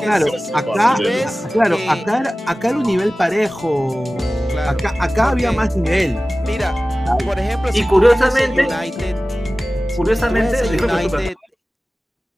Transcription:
Already playing: analog synth pad B2 F3 G3 A3 E5, synth keys G3 D4 F4 A4 D5 E5, vibraphone E5
0.00 clean electric guitar A3
0.15 cabasa
0.29 cabasa
0.45 vibraphone C5, open hi-hat, cabasa
0.58 clean electric guitar D4, open hi-hat, cabasa
0.75 cabasa
0.89 cabasa
1.05 open hi-hat, cabasa
1.18 clean electric guitar D4, open hi-hat, cabasa
1.35 cabasa
1.49 vibraphone D5, cabasa
1.65 open hi-hat, cabasa
1.78 clean electric guitar A4, vibraphone E5, open hi-hat, cabasa
1.95 cabasa
2.09 clean electric guitar A3, cabasa
2.25 open hi-hat, cabasa
2.38 clean electric guitar A3, open hi-hat, cabasa
2.55 cabasa
2.68 clean electric guitar F4, cabasa
2.85 open hi-hat, cabasa
2.98 clean electric guitar E4, open hi-hat, cabasa
3.16 cabasa
3.29 cabasa
3.46 open hi-hat, cabasa
3.59 clean electric guitar D4, open hi-hat, cabasa
3.76 cabasa
3.90 vibraphone D5, cabasa
4.05 open hi-hat, cabasa
4.16 sub bass C2, analog synth pad D3 A3 E4, clean electric guitar A3, synth keys C4 A4, kick, open hi-hat, crash, cabasa
4.21 vibraphone C5, synth keys D5 E5
4.36 cabasa
4.49 clean electric guitar A3, cabasa, claves
4.65 open hi-hat, high conga, low conga, cabasa
4.79 clean electric guitar A3, vibraphone E5, finger snap, kick, open hi-hat, cabasa
4.95 low conga, cabasa, claves
5.09 open hi-hat, cabasa
5.25 open hi-hat, cabasa
5.39 clean electric guitar D4, vibraphone D5, kick, open hi-hat, cabasa, claves
5.55 high conga, low conga, cabasa
5.70 cabasa
5.84 synth keys C4 A4 D5 G5, open hi-hat, cabasa, claves
5.99 clean electric guitar D4, vibraphone E5, finger snap, kick, open hi-hat, cabasa
6.14 synth keys C4 A4 D5 G5, cabasa
6.29 open hi-hat, high conga, cabasa, claves
6.44 synth keys C4 A4 D5 E5, open hi-hat, cabasa
6.53 synth keys C4, open hi-hat
6.59 sub bass C2, synth keys A4 D5, clean electric guitar C5, vibraphone G5, kick, open hi-hat, cabasa
6.63 synth keys G5
6.76 cabasa, claves
6.89 clean electric guitar A3, cabasa
7.05 open hi-hat, high conga, low conga, cabasa
7.19 clean electric guitar A3, vibraphone G5, finger snap, kick, open hi-hat, cabasa, claves
7.35 low conga, cabasa
7.49 clean electric guitar G4, open hi-hat, cabasa
7.67 open hi-hat, cabasa, claves
7.79 clean electric guitar E4, vibraphone A5, kick, open hi-hat, cabasa
7.94 high conga, low conga, cabasa
8.09 sub bass G1, open hi-hat, cabasa, claves
8.26 open hi-hat, cabasa
8.39 clean electric guitar D4, finger snap, kick, open hi-hat, cabasa
8.53 synth keys C4 A4 D5 E5, cabasa, claves
8.69 vibraphone D5, open hi-hat, high conga, cabasa
8.85 open hi-hat, cabasa
8.93 synth keys G3, open hi-hat
8.97 sub bass G1, analog synth pad B2, clean electric guitar A3, synth keys F4 A4 D5, kick, open hi-hat, cabasa, claves
9.02 synth keys E5
9.16 cabasa
9.29 clean electric guitar A3, cabasa
9.45 open hi-hat, high conga, low conga, cabasa, claves
9.59 clean electric guitar A3, vibraphone C5, finger snap, kick, open hi-hat, cabasa
9.74 low conga, cabasa
9.89 open hi-hat, cabasa, claves
10.05 open hi-hat, cabasa
10.14 vibraphone F5
10.19 clean electric guitar D4, vibraphone E5, kick, open hi-hat, cabasa
10.35 high conga, low conga, cabasa, claves
10.49 cabasa
10.63 synth keys G3 F4 A4 B4 F5, open hi-hat, cabasa
10.75 vibraphone E5, finger snap, open hi-hat, claves
10.79 clean electric guitar D4, vibraphone D5, kick, cabasa
10.94 synth keys G3 F4 A4 B4 F5, cabasa
11.08 open hi-hat, high conga, cabasa
11.24 synth keys G3 F4 A4, open hi-hat, cabasa, claves

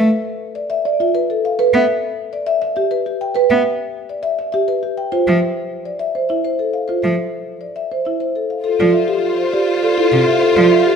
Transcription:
Already playing: marimba E5
0.55 marimba D5
0.70 marimba E5
0.85 marimba D5
1.00 marimba F4 E5
1.15 marimba B4
1.30 marimba A4
1.45 marimba F5
1.59 marimba B4
1.74 cello B3, marimba E5
2.33 marimba D5
2.46 marimba E5
2.62 marimba E5
2.76 marimba G4 E5
2.91 marimba B4
3.06 marimba G4
3.21 marimba G5
3.35 marimba B4
3.50 cello B3, marimba E5
4.09 marimba D5
4.23 marimba E5
4.39 marimba E5
4.52 marimba G4 E5
4.68 marimba B4
4.83 marimba G4
4.97 marimba G5
5.12 marimba F4 C5
5.27 cello F3, marimba E5
5.85 marimba D5
5.99 marimba E5
6.15 marimba C5
6.29 marimba E4 E5
6.45 marimba C5
6.59 marimba A4
6.73 marimba F5
6.88 marimba F4 C5
7.02 cello F3, marimba E5
7.61 marimba D5
7.76 marimba E5
7.92 marimba C5
8.05 marimba E4 E5
8.20 marimba C5
8.35 marimba A4
8.50 marimba F5
8.64 clarinet F4, string section F4 C5, marimba A4
8.79 cello F3, marimba F4 D5
8.93 marimba E5
9.08 marimba G4
9.37 marimba C5
9.53 marimba G4 D5
9.83 marimba A4 D5
9.97 marimba E4 A4
10.11 cello C3, marimba G4
10.26 marimba E5
10.42 marimba A4
10.56 cello F3, marimba F4 D5
10.71 marimba E5
10.86 marimba G4

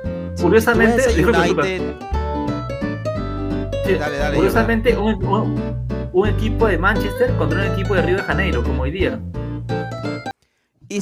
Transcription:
Already playing: steel-string acoustic guitar C5
0.04 upright bass F2, steel-string acoustic guitar F3 C4 D#4 A4
0.39 steel-string acoustic guitar F3 C4 D#4 A4
0.73 upright bass A1, steel-string acoustic guitar E3 G3 C#4 E4 A4
1.08 upright bass D2, steel-string acoustic guitar D3 F#3 B3 F#4 A4
1.30 steel-string acoustic guitar B3 F#4 A4
1.43 steel-string acoustic guitar D3 F#3 B3 F#4 A4
1.78 steel-string acoustic guitar D3 F#3 B3 F#4 A4
2.01 steel-string acoustic guitar G4
2.11 upright bass D2, steel-string acoustic guitar D3 F#3 A3 D4 F#4 A4 B4
2.34 steel-string acoustic guitar A3 D4 F#4 B4
2.46 upright bass B1, steel-string acoustic guitar D3 F#3 A3 D4 F#4 B4 E5
2.69 steel-string acoustic guitar C#5
2.81 upright bass A1, steel-string acoustic guitar D3 F#3 A3 D4 F#4 B4 D5
3.05 steel-string acoustic guitar D#5
3.15 upright bass G1, steel-string acoustic guitar D3 F#3 B3 D4 G4 E5
3.37 steel-string acoustic guitar B3 D4 G4
3.50 steel-string acoustic guitar D3 F#3 B3 D4 G4
3.72 steel-string acoustic guitar C#5
3.84 steel-string acoustic guitar D3 F#3 B3 D4 G4 B4
4.06 steel-string acoustic guitar D5
4.18 upright bass A1, steel-string acoustic guitar E3 G3 C#4 E4 A4 C#5
4.39 steel-string acoustic guitar C#4 E4 A4
4.52 upright bass G1, steel-string acoustic guitar E3 G3 C#4 E4 A4
4.87 upright bass A1, steel-string acoustic guitar E3 G3 C#4 E4 A4
5.21 upright bass B1, steel-string acoustic guitar B2 F#3 A3 D4 F#4
5.44 steel-string acoustic guitar A3 D4 F#4
5.56 steel-string acoustic guitar B2 F#3 A3 D4 F#4
5.89 steel-string acoustic guitar B2 F#3 A3 D4 F#4
6.24 upright bass G1, steel-string acoustic guitar D3 F#3 B3 D4 G4
6.46 steel-string acoustic guitar B3 D4 G4
6.59 steel-string acoustic guitar D3 F#3 B3 D4 G4
6.95 steel-string acoustic guitar D3 F#3 B3 D4 G4 B4
7.16 steel-string acoustic guitar C5
7.27 upright bass A1, steel-string acoustic guitar E3 G3 C#4 E4 A4 C#5
7.48 steel-string acoustic guitar C#4 E4 A4 D5
7.61 steel-string acoustic guitar E3 G3 C#4 E4 A4
7.65 steel-string acoustic guitar E5
7.85 steel-string acoustic guitar F#5
7.96 steel-string acoustic guitar E3 G3 C#4 E4 A4 G5
8.18 steel-string acoustic guitar F#5
8.30 upright bass D2, steel-string acoustic guitar D3 F#3 B3 F#4 A4 E5
8.52 steel-string acoustic guitar B3 F#4 A4 B4
8.64 steel-string acoustic guitar D3 F#3 B3 F#4 A4
8.99 upright bass F2, steel-string acoustic guitar F3 C4 D#4 A4
9.34 upright bass A#1, steel-string acoustic guitar D3 F3 A#3 D4 A4
9.69 steel-string acoustic guitar D3 F3 A#3 D4 A4 G5
9.91 steel-string acoustic guitar E5
10.03 steel-string acoustic guitar D3 F3 A#3 D4 A4 F5
10.26 steel-string acoustic guitar G5

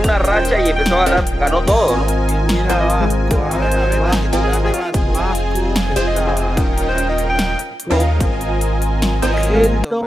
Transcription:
0.04 sub bass D#1, supersaw synth C#4 F4 A#4 D#5 G5, digital synth lead G5, kick, closed hi-hat
0.25 closed hi-hat
0.35 alto saxophone C5
0.45 closed hi-hat
0.56 alto saxophone D#5
0.66 closed hi-hat
0.76 alto saxophone G5
0.86 snare, closed hi-hat
1.06 sub bass D#1, supersaw synth C#4 F4 A#4 D#5 G5, digital synth lead G5, closed hi-hat
1.17 kick, snare
1.27 closed hi-hat
1.47 closed hi-hat
1.66 sub bass G#1, synth pluck G#3 G#4 A#4 C5 F5, supersaw synth C4 F4 A#4 D#5 G#5, digital synth lead G#5, kick, closed hi-hat, crash
1.88 closed hi-hat
2.08 closed hi-hat
2.29 closed hi-hat
2.49 snare, closed hi-hat
2.69 sub bass G#1, supersaw synth C4 F4 A#4 D#5 G#5, alto saxophone C5, digital synth lead G#5, closed hi-hat
2.80 alto saxophone D#5
2.90 closed hi-hat
3.00 synth pluck G#3 G#4 A#4 C5 F5
3.10 closed hi-hat
3.29 sub bass G#1, synth pluck G#3 G#4 A#4 C5, supersaw synth C4 F4 A#4 D#5 G#5, digital synth lead G#5, kick, closed hi-hat
3.33 synth pluck F5
3.51 closed hi-hat
3.62 alto saxophone C5
3.72 closed hi-hat
3.92 closed hi-hat
4.12 snare, closed hi-hat
4.33 sub bass G#1, supersaw synth C4 F4 A#4 D#5 G#5, digital synth lead G#5, closed hi-hat
4.44 alto saxophone G#4
4.53 closed hi-hat
4.63 synth pluck F4 C5 D#5 G5 G#5, alto saxophone G#4
4.74 alto saxophone F4, closed hi-hat
4.85 alto saxophone F4
4.92 sub bass F1, supersaw synth C4 F4 G#4 D#5 G#5, synth pluck F4 C5 D#5 G#5, digital synth lead G#5, kick, closed hi-hat
5.15 closed hi-hat
5.35 closed hi-hat
5.55 closed hi-hat
5.76 snare, closed hi-hat
5.96 sub bass F1, supersaw synth C4 F4 G#4 D#5 G#5, alto saxophone C5, digital synth lead G#5, closed hi-hat
6.07 alto saxophone D#5
6.16 closed hi-hat
6.27 synth pluck F4 C5 D#5 G5 G#5
6.37 closed hi-hat
6.55 sub bass D#1, supersaw synth C#4 F4 A#4 D#5 G5, synth pluck C#4 D#4 A#4 F5, digital synth lead G5, kick, closed hi-hat
6.59 synth pluck G5
6.78 closed hi-hat
6.89 alto saxophone C5
6.98 closed hi-hat
7.09 alto saxophone D#5
7.18 closed hi-hat
7.30 alto saxophone G5
7.39 snare, closed hi-hat
7.59 closed hi-hat
7.80 closed hi-hat
7.90 sub bass D#2, supersaw synth C#4 F4 A#4 D#5 F5, synth pluck D#4 A#4 C#5 F5 G5, digital synth lead F5
8.00 closed hi-hat
8.18 sub bass G#1, synth pluck G#3 G#4 A#4 C5, supersaw synth C4 F4 A#4 D#5 G#5, digital synth lead G#5, kick, closed hi-hat
8.22 synth pluck F5
8.41 closed hi-hat
8.61 closed hi-hat
8.82 closed hi-hat
9.02 snare, closed hi-hat
9.22 sub bass G#1, supersaw synth C4 F4 A#4 D#5 G#5, alto saxophone C5, digital synth lead G#5, closed hi-hat
9.34 alto saxophone D#5
9.43 closed hi-hat
9.53 synth pluck G#3 G#4 A#4 C5 F5
9.64 closed hi-hat
9.82 synth pluck G#3

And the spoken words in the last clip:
una racha y empezó a ganar, ganó todo, ¿no? Y mira Vasco, A ah, ver, a ver la titular de Vasco. Vasco estaba pon la titular, la titular, con a ver. Helton,